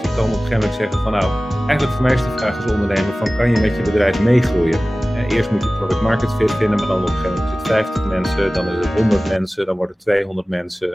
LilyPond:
<<
  \new Staff \with { instrumentName = "Glockenspiel" } { \time 4/4 \key gis \minor \tempo 4 = 102 r4. dis'''8 cis'''4 dis'''4 | fis'''4. ais'''8 ais'''4. r8 | r4. dis'''8 cis'''4 dis'''8 dis'''8 | dis'''4 dis'''8 e'''8 g'''8 g'''4 r8 | }
  \new Staff \with { instrumentName = "Grand piano" } { \time 4/4 \key gis \minor <b dis' gis' b' dis''>4 <b dis' gis' b' dis''>4 <b dis' gis' b' fis''>4 <b dis' gis' b' dis''>8 <ais dis' fis' ais' dis''>8~ | <ais dis' fis' ais' dis''>8. r16 <ais dis' fis' ais' dis''>4 <ais dis' fis' ais' cis''>4 <ais dis' fis' ais' dis''>4 | <b dis' gis' b' dis''>4 <b dis' gis' b' cis''>4 <b dis' gis' b' dis''>4 <b dis' gis' b' cis''>4 | <ais dis' g' ais' dis''>4 <ais dis' g' ais' dis''>4 <ais dis' g' ais' dis''>4 <ais dis' g' ais' cis''>4 | }
  \new Staff \with { instrumentName = "Grand piano" } { \clef bass \time 4/4 \key gis \minor gis,4. r2 dis8~ | dis4 r2. | gis,4. r2 r8 | dis4. r2 r8 | }
  \new Staff \with { instrumentName = "Steel-string acoustic guitar" } { \time 4/4 \key gis \minor <gis, dis gis b gis' b'>8 <gis b gis' b'>8 <gis b gis' b'>4 <gis, dis gis b gis' b'>8 <gis b gis' b'>4 <dis' fis' ais'>8 | <dis ais dis' fis' ais'>8 <dis' fis' ais'>8 <ais dis' fis' ais'>4 <dis ais dis' fis' ais'>8 <dis' fis' ais'>4 <dis' fis' ais'>8 | <gis, dis gis b gis' b'>8 <gis b gis' b'>8 <gis b gis' b'>4 <gis, dis gis b gis' b'>8 <gis b gis' b'>4 <gis b gis' b'>8 | <dis ais dis' g' ais'>8 <dis' g' ais'>8 <ais dis' g' ais'>4 <dis ais dis' g' ais'>8 <dis' g' ais'>4 <dis' g' ais'>8 | }
  \new Staff \with { instrumentName = "Upright bass" } { \clef bass \time 4/4 \key gis \minor gis,,8 gis,,8. r16 gis,,8. r16 gis,,8 gis,,8 dis,8~ | dis,8 dis,8. r16 dis,8. r16 dis,8 dis,8 dis,8 | gis,,8 gis,,8. r16 gis,,8. r16 gis,,8 gis,,8 gis,,8 | dis,8 dis,8. r16 dis,8. r16 dis,8 dis,8 dis,8 | }
  \new DrumStaff \with { instrumentName = "Drums" } \drummode { \time 4/4 <cymc hh bd>8 hh8 <hc hh sn>8 <hh bd>8 <hh bd>8 hh8 <hc hh sn>8 <hh bd>8 | hh8 hh8 <hc hh sn>8 <hh bd>8 <hh bd>8 hh8 <hc hh sn>8 <hh bd>8 | <hh bd>8 hh8 <hc hh sn>8 <hh bd>8 <hh bd>8 hh8 <hc hh sn>8 hh8 | <hh bd>16 sn16 <hh bd>8 <hc hh sn>8 <hh bd>8 <hh bd>8 hh8 <hh sn>16 sn16 <hho sn>16 sn16 | }
>>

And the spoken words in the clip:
Je kan op een gegeven moment zeggen van nou eigenlijk voor mij is de vraag als ondernemer van kan je met je bedrijf meegroeien? eerst moet je product market fit vinden, maar dan op een gegeven moment is het 50 mensen, dan is het 100 mensen, dan wordt het 200 mensen.